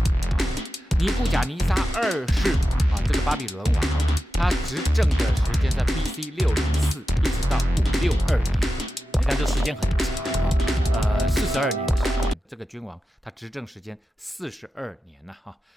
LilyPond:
<<
  \new Staff \with { instrumentName = "Ambient pad" } { \time 4/4 \key e \phrygian \tempo 4 = 175 r1 | r1 | r1 | r1 |
r1 | r1 | <b g' e''>1~ | <b g' e''>1~ |
<b g' e''>1 | }
  \new Staff \with { instrumentName = "Detuned saw bass" } { \clef bass \time 4/4 \key e \phrygian e,,8 f,,4 r4 e,,4. | r8 f,,4 r4 e,,4. | d,8 e,,4 r4 d,4. | r8 e,,4 r8 d,4 a,,4 |
d,8 e,,4 r4 d,4. | r8 e,,4 f,,2~ f,,8 | e,,8 f,,4 r2 r8 | r8 f,,4 r8 e,,4 b,,4 |
e,,8 f,,4 r2 r8 | }
  \new Staff \with { instrumentName = "Wobble bass" } { \clef bass \time 4/4 \key e \phrygian r1 | r1 | r1 | r1 |
r1 | r1 | r2 r8 e,,4. | r1 |
r2 r8 e,,4. | }
  \new DrumStaff \with { instrumentName = "Drums" } \drummode { \time 4/4 <hh bd>8 hh16 bd16 <hh sn>8 <hh sn>16 hh16 hh8 <hh bd>16 hh16 <hh sn>16 sn16 <hh sn>16 <hh sn>16 | hh8 hh16 bd16 <hh sn>8 hh16 <hh sn>16 hh8 <hh bd>16 <hh sn>16 <hh sn>16 <bd sn>16 <hh bd>16 hh16 | <hh bd>8 hh16 bd16 <hh sn>8 <hh sn>16 hh16 hh8 <hh bd>16 hh16 <hh sn>16 sn16 <hh sn>16 <hh sn>16 | hh8 hh16 bd16 <hh sn>8 hh16 <hh sn>16 hh8 <hh bd>16 <hh sn>16 <hh sn>16 <bd sn>16 <hh bd>16 hh16 |
<hh bd>8 hh16 bd16 <hh sn>8 <hh sn>16 hh16 hh8 <hh bd>16 hh16 <hh sn>16 sn16 <hh sn>16 <hh sn>16 | hh8 hh16 bd16 <hh sn>8 hh16 <hh sn>16 hh8 <hh bd>16 <hh sn>16 <hh sn>16 <bd sn>16 <hh bd sn>16 hh16 | <hh bd>8 hh16 bd16 <hh sn>8 <hh sn>16 hh16 hh8 <hh bd>16 hh16 <hh sn>16 sn16 <hh sn>16 <hh sn>16 | hh8 hh16 bd16 <hh sn>8 hh16 <hh sn>16 hh8 <hh bd>16 <hh sn>16 <hh sn>16 <bd sn>16 <hh bd>16 hh16 |
<hh bd>8 hh16 bd16 <hh sn>8 <hh sn>16 hh16 hh8 <hh bd>16 hh16 <hh sn>16 sn16 <hh sn>8 | }
>>